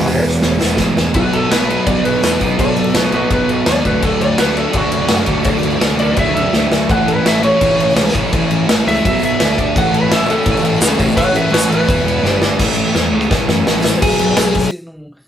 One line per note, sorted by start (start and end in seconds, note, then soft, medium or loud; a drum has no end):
0.00 0.58 E2 medium
0.00 0.59 B2 loud
0.00 0.58 E3 medium
0.00 0.59 G#3 medium
0.00 0.59 B3 medium
0.00 0.75 B3 medium
0.00 0.58 E4 loud
0.00 0.44 B4 medium
0.06 0.21 E1 medium
0.06 open hi-hat medium
0.24 0.38 E1 medium
0.42 0.56 E1 loud
0.42 0.75 A4 medium
0.42 snare medium
0.59 0.76 E1 medium
0.59 0.76 E2 medium
0.59 0.77 B2 medium
0.59 0.76 E3 medium
0.59 0.77 G#3 medium
0.59 0.77 B3 medium
0.59 0.76 E4 medium
0.59 snare medium
0.77 0.93 B1 medium
0.77 1.12 E2 medium
0.77 1.12 B2 medium
0.77 1.13 E3 medium
0.77 1.13 G#3 medium
0.77 1.13 B3 medium
0.77 1.14 E4 loud
0.77 kick medium
0.77 snare medium
0.96 1.11 E1 medium
0.96 snare medium
1.14 1.28 B1 medium
1.14 1.49 B2 medium
1.14 1.50 F#3 medium
1.14 1.50 B3 medium
1.14 1.50 D#4 loud
1.14 1.34 F#4 medium
1.14 kick loud
1.14 crash medium
1.33 1.46 B1 medium
1.33 1.51 A4 medium
1.33 crash medium
1.50 1.77 B1 medium
1.50 1.66 B2 medium
1.50 1.68 F#3 medium
1.50 1.67 B3 medium
1.50 1.68 D#4 medium
1.50 1.85 B4 medium
1.50 snare loud
1.50 crash medium
1.68 1.84 B2 medium
1.68 1.85 F#3 medium
1.68 1.85 B3 medium
1.68 1.86 D#4 medium
1.68 crash medium
1.85 2.00 B1 medium
1.85 2.21 B2 medium
1.85 2.23 F#3 medium
1.85 2.23 B3 loud
1.85 2.23 D#4 loud
1.85 2.04 D5 medium
1.85 kick loud
1.85 crash medium
2.04 2.18 B1 medium
2.04 2.39 B4 loud
2.04 crash medium
2.23 2.36 E2 loud
2.23 2.38 B2 medium
2.23 2.39 F#3 medium
2.23 2.39 B3 medium
2.23 2.39 D#4 loud
2.23 snare loud
2.23 crash medium
2.39 2.54 B1 medium
2.39 2.56 B2 medium
2.39 2.58 F#3 medium
2.39 2.57 B3 medium
2.39 2.58 D#4 medium
2.39 kick medium
2.39 crash medium
2.57 2.72 B1 medium
2.57 2.93 B2 medium
2.57 2.94 F#3 medium
2.57 2.94 B3 loud
2.57 2.95 D#4 loud
2.57 2.77 A4 medium
2.57 2.77 D5 loud
2.57 kick loud
2.57 crash medium
2.75 2.89 B1 medium
2.75 2.94 A4 medium
2.75 crash medium
2.80 2.95 D5 medium
2.94 3.07 B1 loud
2.94 3.11 B2 medium
2.94 3.12 F#3 medium
2.94 3.12 B3 loud
2.94 3.12 D#4 medium
2.94 3.12 F#4 medium
2.94 3.13 B4 medium
2.94 snare loud
2.94 crash medium
3.11 3.25 B1 loud
3.11 3.29 B2 medium
3.11 3.30 F#3 medium
3.11 3.30 B3 medium
3.11 3.30 D#4 loud
3.11 3.30 F#4 medium
3.11 3.30 B4 medium
3.11 crash medium
3.30 3.43 B1 loud
3.30 3.66 B2 loud
3.30 3.68 F#3 loud
3.30 3.67 B3 loud
3.30 3.68 D#4 loud
3.30 3.49 B4 medium
3.30 kick loud
3.30 crash medium
3.48 3.61 B1 medium
3.48 crash medium
3.66 3.80 D#2 medium
3.66 3.83 B2 medium
3.66 3.84 F#3 loud
3.66 3.84 B3 medium
3.66 3.84 D#4 loud
3.66 3.85 D5 loud
3.66 snare loud
3.66 crash medium
3.83 3.98 D2 medium
3.83 4.02 D3 loud
3.83 4.02 F#3 medium
3.83 4.02 A3 loud
3.83 4.02 D4 medium
3.83 4.02 B4 medium
3.83 kick medium
3.83 crash medium
4.02 4.16 D2 medium
4.02 4.37 D3 medium
4.02 4.38 F#3 loud
4.02 4.38 A3 loud
4.02 4.39 D4 loud
4.02 4.21 A4 medium
4.02 kick loud
4.02 crash medium
4.21 4.33 D2 medium
4.21 4.38 D5 loud
4.21 crash medium
4.38 4.65 D2 medium
4.38 4.55 D3 medium
4.38 4.56 F#3 medium
4.38 4.56 A3 loud
4.38 4.57 D4 loud
4.38 4.58 B4 loud
4.38 snare loud
4.38 crash medium
4.56 4.71 D3 medium
4.56 4.72 F#3 medium
4.56 4.74 A3 medium
4.56 4.73 D4 medium
4.56 4.74 A4 medium
4.56 crash medium
4.73 4.87 D2 medium
4.73 5.07 D3 medium
4.73 5.07 F#3 loud
4.73 5.09 A3 loud
4.73 5.08 D4 loud
4.73 kick loud
4.73 crash medium
4.78 5.80 F#4 loud
4.92 5.05 D2 medium
4.92 crash medium
5.08 5.22 F#2 loud
5.08 5.25 D3 medium
5.08 5.25 F#3 medium
5.08 5.27 A3 medium
5.08 5.27 D4 loud
5.08 snare loud
5.08 crash medium
5.26 5.41 D2 loud
5.26 5.42 D3 medium
5.26 5.43 F#3 medium
5.26 5.44 A3 medium
5.26 5.44 D4 medium
5.26 kick medium
5.26 crash medium
5.44 5.58 D2 medium
5.44 5.79 D3 medium
5.44 5.79 F#3 medium
5.44 5.81 A3 loud
5.44 5.80 D4 loud
5.44 kick loud
5.44 crash medium
5.63 5.76 D2 medium
5.63 crash medium
5.80 5.94 D2 loud
5.80 5.97 D3 medium
5.80 5.97 F#3 medium
5.80 5.99 A3 loud
5.80 5.98 D4 loud
5.80 snare loud
5.80 crash medium
5.98 6.12 D2 medium
5.98 6.15 D3 medium
5.98 6.16 F#3 medium
5.98 6.17 A3 medium
5.98 6.17 D4 medium
5.98 6.17 D5 loud
5.98 crash medium
6.16 6.30 D2 loud
6.16 6.51 D3 loud
6.16 6.52 F#3 loud
6.16 6.53 A3 loud
6.16 6.53 D4 loud
6.16 6.34 E5 medium
6.16 kick loud
6.16 crash medium
6.35 6.48 D2 medium
6.35 6.87 E5 medium
6.35 crash medium
6.53 6.67 D2 medium
6.53 6.69 D3 medium
6.53 6.70 F#3 medium
6.53 6.71 A3 loud
6.53 6.70 D4 loud
6.53 snare medium
6.70 6.83 D2 medium
6.70 6.87 D3 medium
6.70 6.88 F#3 medium
6.70 6.89 A3 medium
6.70 6.88 D4 medium
6.70 snare loud
6.88 7.03 A1 loud
6.88 7.22 A2 medium
6.88 7.22 E3 medium
6.88 7.22 A3 loud
6.88 7.23 C#4 loud
6.88 7.24 E4 medium
6.88 7.07 F#5 medium
6.88 kick loud
6.88 crash medium
7.06 7.20 A1 medium
7.06 7.25 B4 loud
7.06 crash medium
7.23 7.51 A1 loud
7.23 7.40 A2 medium
7.23 7.41 E3 medium
7.23 7.41 A3 loud
7.23 7.42 C#4 medium
7.23 7.43 E4 medium
7.23 snare loud
7.23 crash medium
7.28 7.43 E5 medium
7.42 7.59 A2 medium
7.42 7.60 E3 medium
7.42 7.60 A3 medium
7.42 7.61 C#4 medium
7.42 7.61 E4 medium
7.42 8.13 C#5 loud
7.42 crash medium
7.60 7.74 A1 loud
7.60 7.94 A2 loud
7.60 7.95 E3 medium
7.60 7.96 A3 medium
7.60 7.96 C#4 loud
7.60 7.96 E4 loud
7.60 kick loud
7.60 crash medium
7.78 7.91 A1 medium
7.78 crash medium
7.96 8.09 C#2 medium
7.96 8.12 A2 loud
7.96 8.13 E3 loud
7.96 8.14 A3 medium
7.96 8.14 C#4 medium
7.96 8.14 E4 medium
7.96 snare loud
7.96 crash medium
8.13 8.28 A1 medium
8.13 8.31 A2 medium
8.13 8.31 E3 medium
8.13 8.32 A3 medium
8.13 8.33 C#4 medium
8.13 8.33 E4 loud
8.13 kick loud
8.13 crash medium
8.32 8.45 A1 loud
8.32 8.67 A2 loud
8.32 8.68 E3 loud
8.32 8.68 A3 loud
8.32 8.69 C#4 loud
8.32 8.70 E4 loud
8.32 kick loud
8.32 crash medium
8.50 8.63 A1 medium
8.50 crash medium
8.68 8.81 A1 medium
8.68 8.85 A2 loud
8.68 8.86 E3 medium
8.68 8.87 A3 loud
8.68 8.87 C#4 loud
8.68 8.88 E4 loud
8.68 snare loud
8.68 crash medium
8.87 9.00 C#2 medium
8.87 9.03 A2 medium
8.87 9.03 E3 medium
8.87 9.03 A3 medium
8.87 9.04 C#4 loud
8.87 9.04 E4 loud
8.87 9.04 E5 loud
8.87 crash medium
9.04 9.18 B1 loud
9.04 9.38 B2 loud
9.04 9.38 F#3 loud
9.04 9.39 B3 loud
9.04 9.39 F#4 loud
9.04 9.22 E5 loud
9.04 kick loud
9.04 crash medium
9.23 9.35 B1 medium
9.23 9.75 E5 medium
9.23 crash medium
9.40 9.53 D2 loud
9.40 9.56 D3 loud
9.40 9.57 A3 loud
9.40 9.57 D4 loud
9.40 9.58 A4 loud
9.40 snare loud
9.40 crash medium
9.57 9.71 D2 medium
9.57 9.74 D3 medium
9.57 9.76 A3 medium
9.57 9.74 D4 medium
9.57 9.77 A4 medium
9.57 kick medium
9.57 crash medium
9.75 9.89 A1 loud
9.75 10.09 A2 medium
9.75 10.10 E3 medium
9.75 10.10 A3 loud
9.75 10.11 C#4 medium
9.75 10.11 E4 loud
9.75 10.12 A4 loud
9.75 9.94 F#5 loud
9.75 kick loud
9.75 crash medium
9.92 10.06 A1 loud
9.92 10.11 B4 medium
9.92 crash medium
10.10 10.37 A1 loud
10.10 10.27 A2 medium
10.10 10.28 E3 medium
10.10 10.28 A3 medium
10.10 10.28 C#4 medium
10.10 10.29 E4 medium
10.10 10.29 A4 medium
10.10 10.29 E5 loud
10.10 snare loud
10.10 crash medium
10.28 10.45 A2 loud
10.28 10.45 E3 medium
10.28 10.46 A3 medium
10.28 10.46 C#4 medium
10.28 10.46 E4 loud
10.28 10.47 A4 medium
10.28 10.99 A4 loud
10.28 crash medium
10.46 10.59 A1 loud
10.46 10.79 A2 medium
10.46 10.80 E3 loud
10.46 10.80 A3 loud
10.46 10.81 C#4 medium
10.46 10.82 E4 loud
10.46 10.82 A4 loud
10.46 kick loud
10.46 crash medium
10.61 10.76 A1 medium
10.61 crash medium
10.79 10.93 C#2 loud
10.79 10.97 A2 medium
10.79 10.97 E3 loud
10.79 10.98 A3 loud
10.79 10.98 C#4 loud
10.79 10.98 E4 loud
10.79 10.99 A4 loud
10.79 snare loud
10.79 crash medium
10.98 11.13 A1 medium
10.98 11.14 A2 medium
10.98 11.14 E3 medium
10.98 11.15 A3 medium
10.98 11.15 C#4 medium
10.98 11.16 E4 medium
10.98 11.16 A4 medium
10.98 kick medium
10.98 crash medium
11.15 11.30 A1 loud
11.15 11.49 A2 medium
11.15 11.50 E3 medium
11.15 11.50 A3 medium
11.15 11.50 C#4 medium
11.15 11.50 E4 loud
11.15 11.51 A4 loud
11.15 11.35 C#5 loud
11.15 11.35 F#5 loud
11.15 kick loud
11.15 crash medium
11.32 11.47 A1 medium
11.32 11.52 B4 medium
11.32 11.53 E5 medium
11.32 crash medium
11.50 11.65 A1 loud
11.50 11.67 A2 loud
11.50 11.67 E3 medium
11.50 11.68 A3 medium
11.50 11.68 C#4 loud
11.50 11.69 E4 loud
11.50 11.69 F#4 medium
11.50 11.69 A4 loud
11.50 11.68 B4 loud
11.54 snare loud
11.54 crash medium
11.68 11.83 A1 loud
11.68 11.86 A2 medium
11.68 11.85 E3 medium
11.68 11.87 A3 medium
11.68 11.86 C#4 medium
11.68 11.86 E4 medium
11.68 11.87 A4 loud
11.68 12.39 B4 loud
11.72 crash medium
11.86 12.02 E1 medium
11.86 12.22 E2 loud
11.86 12.23 B2 loud
11.86 12.22 E3 loud
11.86 12.22 B3 loud
11.86 12.22 E4 loud
11.86 12.23 B4 loud
11.86 kick loud
11.86 crash medium
12.04 12.18 E1 medium
12.04 crash medium
12.22 12.37 G1 medium
12.22 12.40 G2 loud
12.22 12.40 D3 loud
12.22 12.39 G3 loud
12.22 12.40 D4 loud
12.22 12.40 G4 loud
12.22 12.41 D5 loud
12.22 snare medium
12.40 12.54 G1 loud
12.40 12.58 G2 loud
12.40 12.58 D3 medium
12.40 12.58 G3 medium
12.40 12.58 D4 medium
12.40 12.58 G4 loud
12.40 12.59 D5 medium
12.40 snare medium
12.59 12.87 A1 medium
12.59 12.75 A2 medium
12.59 12.76 E3 loud
12.59 12.76 A3 medium
12.59 12.77 C#4 medium
12.59 12.77 E4 medium
12.59 kick loud
12.59 snare medium
12.59 crash loud
12.76 12.92 A2 medium
12.76 12.92 E3 medium
12.76 12.93 A3 loud
12.76 12.93 C#4 loud
12.76 12.94 E4 loud
12.93 13.09 E2 loud
12.93 13.10 A2 loud
12.93 13.11 E3 loud
12.93 13.11 A3 loud
12.93 13.11 C#4 loud
12.93 13.12 E4 loud
12.93 snare medium
13.11 13.26 C#2 loud
13.11 13.27 A2 medium
13.11 13.28 E3 loud
13.11 13.29 A3 medium
13.11 13.29 C#4 loud
13.11 13.29 E4 loud
13.28 13.47 A2 loud
13.28 13.45 A2 loud
13.28 13.47 E3 loud
13.28 13.47 A3 loud
13.28 13.48 C#4 loud
13.28 13.48 E4 loud
13.28 kick loud
13.28 snare medium
13.48 13.62 F#2 medium
13.48 13.65 A2 medium
13.48 13.65 E3 loud
13.48 13.66 A3 loud
13.48 13.66 C#4 loud
13.48 13.67 E4 medium
13.48 snare medium
13.66 13.94 A1 loud
13.66 13.82 A2 medium
13.66 13.83 E3 loud
13.66 13.83 A3 loud
13.66 13.84 C#4 loud
13.66 13.84 E4 loud
13.66 snare loud
13.83 14.01 A2 medium
13.83 14.01 E3 medium
13.83 14.01 A3 medium
13.83 14.01 C#4 medium
13.83 14.01 E4 medium
13.83 snare loud
13.99 14.17 B1 medium
13.99 14.71 B2 medium
13.99 14.71 F#3 loud
13.99 14.71 B3 loud
13.99 14.69 G#4 medium
13.99 14.71 G#5 medium
13.99 kick loud
13.99 crash loud
14.19 14.35 B1 medium
14.19 crash medium
14.37 14.53 B1 medium
14.37 snare loud
14.37 crash medium
14.55 14.70 B1 medium
14.55 kick medium
14.55 crash medium